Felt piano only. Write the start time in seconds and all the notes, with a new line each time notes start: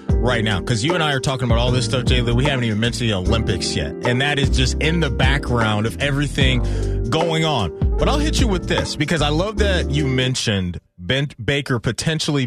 Already playing: G3 C4 D4 E4 G4 A#4
0.08 G3 A#3 D4 F4
0.12 A#4
1.66 G3 A#3 C#4 E4
1.70 A3
2.05 G3 A#3 C4 E4
2.09 A3
2.14 C#4
3.25 E3 C4 D4 E4
3.29 F3 G4
4.43 E3 A#3 C4 D4
4.47 G4
5.24 E3 A#3 C4 D4
5.28 G4
6.42 G3 A#3 D4 F4
6.46 A#4
7.97 G3 A#3 C#4 E4
8.01 A4
8.36 G3 A#3 C#4 E4
8.40 A4
9.57 F3 C4 D4 E4
9.61 G4